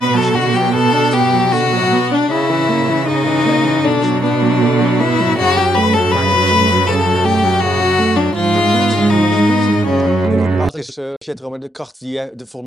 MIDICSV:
0, 0, Header, 1, 5, 480
1, 0, Start_track
1, 0, Key_signature, 2, "minor"
1, 0, Tempo, 787402
1, 1408, Time_signature, 4, 2, 24, 8
1, 1409, Tempo, 770218
1, 3329, Tempo, 748130
1, 6727, End_track
2, 0, Start_track
2, 0, Title_t, "Violin"
2, 0, Program_c, 0, 40
2, 0, Note_on_c, 0, 83, 79
2, 81, Note_on_c, 0, 81, 81
2, 90, Note_off_c, 0, 83, 0
2, 207, Note_on_c, 0, 78, 76
2, 216, Note_off_c, 0, 81, 0
2, 325, Note_on_c, 0, 79, 75
2, 334, Note_off_c, 0, 78, 0
2, 447, Note_on_c, 0, 81, 89
2, 457, Note_off_c, 0, 79, 0
2, 685, Note_on_c, 0, 79, 74
2, 694, Note_off_c, 0, 81, 0
2, 929, Note_on_c, 0, 78, 80
2, 938, Note_off_c, 0, 79, 0
2, 1286, Note_on_c, 0, 74, 73
2, 1296, Note_off_c, 0, 78, 0
2, 1396, Note_off_c, 0, 74, 0
2, 1399, Note_on_c, 0, 76, 80
2, 1875, Note_on_c, 0, 75, 87
2, 1885, Note_off_c, 0, 76, 0
2, 2365, Note_on_c, 0, 74, 77
2, 2374, Note_off_c, 0, 75, 0
2, 2599, Note_off_c, 0, 74, 0
2, 2603, Note_on_c, 0, 74, 79
2, 3085, Note_on_c, 0, 76, 78
2, 3094, Note_off_c, 0, 74, 0
2, 3320, Note_off_c, 0, 76, 0
2, 3323, Note_on_c, 0, 78, 92
2, 3445, Note_on_c, 0, 79, 78
2, 3455, Note_off_c, 0, 78, 0
2, 3558, Note_on_c, 0, 83, 81
2, 3567, Note_off_c, 0, 79, 0
2, 3679, Note_on_c, 0, 81, 77
2, 3689, Note_off_c, 0, 83, 0
2, 3792, Note_on_c, 0, 83, 98
2, 3801, Note_off_c, 0, 81, 0
2, 4279, Note_on_c, 0, 81, 80
2, 4289, Note_off_c, 0, 83, 0
2, 4520, Note_on_c, 0, 79, 78
2, 4529, Note_off_c, 0, 81, 0
2, 4743, Note_on_c, 0, 78, 85
2, 4753, Note_off_c, 0, 79, 0
2, 5108, Note_on_c, 0, 74, 72
2, 5118, Note_off_c, 0, 78, 0
2, 5220, Note_off_c, 0, 74, 0
2, 5224, Note_on_c, 0, 77, 94
2, 5706, Note_on_c, 0, 75, 82
2, 5716, Note_off_c, 0, 77, 0
2, 6185, Note_on_c, 0, 73, 68
2, 6194, Note_off_c, 0, 75, 0
2, 6436, Note_off_c, 0, 73, 0
2, 6727, End_track
3, 0, Start_track
3, 0, Title_t, "Violin"
3, 0, Program_c, 1, 40
3, 0, Note_on_c, 1, 71, 88
3, 101, Note_on_c, 1, 69, 81
3, 110, Note_off_c, 1, 71, 0
3, 214, Note_on_c, 1, 66, 92
3, 224, Note_off_c, 1, 69, 0
3, 341, Note_on_c, 1, 67, 82
3, 351, Note_off_c, 1, 66, 0
3, 446, Note_off_c, 1, 67, 0
3, 449, Note_on_c, 1, 69, 97
3, 690, Note_on_c, 1, 67, 88
3, 699, Note_off_c, 1, 69, 0
3, 924, Note_on_c, 1, 66, 97
3, 934, Note_off_c, 1, 67, 0
3, 1290, Note_off_c, 1, 66, 0
3, 1300, Note_on_c, 1, 62, 75
3, 1410, Note_on_c, 1, 64, 92
3, 1419, Note_off_c, 1, 62, 0
3, 1877, Note_off_c, 1, 64, 0
3, 1881, Note_on_c, 1, 63, 95
3, 2365, Note_on_c, 1, 62, 84
3, 2374, Note_off_c, 1, 63, 0
3, 2595, Note_off_c, 1, 62, 0
3, 2599, Note_on_c, 1, 62, 78
3, 3087, Note_on_c, 1, 64, 91
3, 3096, Note_off_c, 1, 62, 0
3, 3315, Note_off_c, 1, 64, 0
3, 3319, Note_on_c, 1, 66, 110
3, 3439, Note_on_c, 1, 67, 95
3, 3449, Note_off_c, 1, 66, 0
3, 3557, Note_on_c, 1, 71, 92
3, 3567, Note_off_c, 1, 67, 0
3, 3677, Note_on_c, 1, 69, 91
3, 3686, Note_off_c, 1, 71, 0
3, 3794, Note_on_c, 1, 71, 102
3, 3803, Note_off_c, 1, 69, 0
3, 4276, Note_on_c, 1, 69, 84
3, 4286, Note_off_c, 1, 71, 0
3, 4515, Note_on_c, 1, 67, 86
3, 4524, Note_off_c, 1, 69, 0
3, 4748, Note_on_c, 1, 66, 98
3, 4757, Note_off_c, 1, 67, 0
3, 5104, Note_on_c, 1, 62, 81
3, 5114, Note_off_c, 1, 66, 0
3, 5223, Note_off_c, 1, 62, 0
3, 5226, Note_on_c, 1, 65, 99
3, 5707, Note_on_c, 1, 63, 91
3, 5716, Note_off_c, 1, 65, 0
3, 6183, Note_off_c, 1, 63, 0
3, 6187, Note_on_c, 1, 61, 73
3, 6432, Note_off_c, 1, 61, 0
3, 6727, End_track
4, 0, Start_track
4, 0, Title_t, "Viola"
4, 0, Program_c, 2, 41
4, 0, Note_on_c, 2, 59, 63
4, 86, Note_on_c, 2, 54, 57
4, 95, Note_off_c, 2, 59, 0
4, 206, Note_on_c, 2, 50, 57
4, 215, Note_off_c, 2, 54, 0
4, 324, Note_on_c, 2, 54, 65
4, 334, Note_off_c, 2, 50, 0
4, 441, Note_off_c, 2, 54, 0
4, 445, Note_on_c, 2, 59, 62
4, 562, Note_on_c, 2, 62, 63
4, 571, Note_off_c, 2, 59, 0
4, 688, Note_on_c, 2, 59, 57
4, 697, Note_off_c, 2, 62, 0
4, 809, Note_on_c, 2, 54, 59
4, 818, Note_off_c, 2, 59, 0
4, 930, Note_on_c, 2, 50, 66
4, 939, Note_off_c, 2, 54, 0
4, 1051, Note_on_c, 2, 54, 66
4, 1060, Note_off_c, 2, 50, 0
4, 1170, Note_on_c, 2, 59, 65
4, 1179, Note_off_c, 2, 54, 0
4, 1291, Note_on_c, 2, 62, 61
4, 1300, Note_off_c, 2, 59, 0
4, 1404, Note_off_c, 2, 62, 0
4, 1407, Note_on_c, 2, 49, 68
4, 1524, Note_on_c, 2, 52, 61
4, 1533, Note_off_c, 2, 49, 0
4, 1644, Note_on_c, 2, 58, 57
4, 1653, Note_off_c, 2, 52, 0
4, 1766, Note_on_c, 2, 52, 62
4, 1775, Note_off_c, 2, 58, 0
4, 1887, Note_on_c, 2, 49, 57
4, 1896, Note_off_c, 2, 52, 0
4, 2002, Note_on_c, 2, 52, 63
4, 2011, Note_off_c, 2, 49, 0
4, 2123, Note_on_c, 2, 58, 54
4, 2133, Note_off_c, 2, 52, 0
4, 2238, Note_on_c, 2, 52, 64
4, 2248, Note_off_c, 2, 58, 0
4, 2356, Note_off_c, 2, 52, 0
4, 2359, Note_on_c, 2, 50, 62
4, 2480, Note_on_c, 2, 54, 61
4, 2489, Note_off_c, 2, 50, 0
4, 2603, Note_on_c, 2, 59, 56
4, 2612, Note_off_c, 2, 54, 0
4, 2725, Note_on_c, 2, 54, 59
4, 2734, Note_off_c, 2, 59, 0
4, 2846, Note_on_c, 2, 50, 65
4, 2855, Note_off_c, 2, 54, 0
4, 2963, Note_on_c, 2, 54, 63
4, 2973, Note_off_c, 2, 50, 0
4, 3086, Note_on_c, 2, 59, 63
4, 3095, Note_off_c, 2, 54, 0
4, 3207, Note_on_c, 2, 54, 63
4, 3216, Note_off_c, 2, 59, 0
4, 3323, Note_off_c, 2, 54, 0
4, 3327, Note_on_c, 2, 49, 67
4, 3449, Note_on_c, 2, 54, 62
4, 3459, Note_off_c, 2, 49, 0
4, 3565, Note_on_c, 2, 57, 65
4, 3575, Note_off_c, 2, 54, 0
4, 3687, Note_on_c, 2, 54, 63
4, 3696, Note_off_c, 2, 57, 0
4, 3805, Note_on_c, 2, 49, 59
4, 3814, Note_off_c, 2, 54, 0
4, 3922, Note_on_c, 2, 54, 67
4, 3931, Note_off_c, 2, 49, 0
4, 4045, Note_on_c, 2, 57, 58
4, 4055, Note_off_c, 2, 54, 0
4, 4166, Note_on_c, 2, 54, 66
4, 4175, Note_off_c, 2, 57, 0
4, 4283, Note_off_c, 2, 54, 0
4, 4287, Note_on_c, 2, 49, 61
4, 4399, Note_on_c, 2, 54, 61
4, 4409, Note_off_c, 2, 49, 0
4, 4516, Note_on_c, 2, 57, 62
4, 4525, Note_off_c, 2, 54, 0
4, 4637, Note_on_c, 2, 54, 58
4, 4646, Note_off_c, 2, 57, 0
4, 4755, Note_on_c, 2, 49, 68
4, 4764, Note_off_c, 2, 54, 0
4, 4871, Note_on_c, 2, 54, 69
4, 4881, Note_off_c, 2, 49, 0
4, 4990, Note_on_c, 2, 57, 64
4, 5000, Note_off_c, 2, 54, 0
4, 5106, Note_on_c, 2, 54, 58
4, 5115, Note_off_c, 2, 57, 0
4, 5224, Note_off_c, 2, 54, 0
4, 5228, Note_on_c, 2, 53, 67
4, 5355, Note_on_c, 2, 56, 62
4, 5365, Note_off_c, 2, 53, 0
4, 5476, Note_on_c, 2, 59, 60
4, 5486, Note_off_c, 2, 56, 0
4, 5596, Note_on_c, 2, 56, 63
4, 5606, Note_off_c, 2, 59, 0
4, 5722, Note_on_c, 2, 53, 60
4, 5732, Note_off_c, 2, 56, 0
4, 5842, Note_on_c, 2, 56, 63
4, 5852, Note_off_c, 2, 53, 0
4, 5958, Note_on_c, 2, 59, 56
4, 5968, Note_off_c, 2, 56, 0
4, 6082, Note_on_c, 2, 56, 62
4, 6091, Note_off_c, 2, 59, 0
4, 6198, Note_off_c, 2, 56, 0
4, 6201, Note_on_c, 2, 49, 62
4, 6322, Note_on_c, 2, 54, 58
4, 6332, Note_off_c, 2, 49, 0
4, 6444, Note_on_c, 2, 57, 59
4, 6454, Note_off_c, 2, 54, 0
4, 6569, Note_on_c, 2, 54, 58
4, 6579, Note_off_c, 2, 57, 0
4, 6694, Note_on_c, 2, 49, 65
4, 6704, Note_off_c, 2, 54, 0
4, 6727, Note_off_c, 2, 49, 0
4, 6727, End_track
5, 0, Start_track
5, 0, Title_t, "Cello"
5, 0, Program_c, 3, 42
5, 0, Note_on_c, 3, 47, 68
5, 1383, Note_off_c, 3, 47, 0
5, 1411, Note_on_c, 3, 49, 66
5, 2372, Note_on_c, 3, 47, 76
5, 2381, Note_off_c, 3, 49, 0
5, 3327, Note_on_c, 3, 42, 68
5, 3337, Note_off_c, 3, 47, 0
5, 5231, Note_off_c, 3, 42, 0
5, 5235, Note_on_c, 3, 44, 72
5, 6192, Note_on_c, 3, 42, 77
5, 6201, Note_off_c, 3, 44, 0
5, 6727, Note_off_c, 3, 42, 0
5, 6727, End_track
0, 0, End_of_file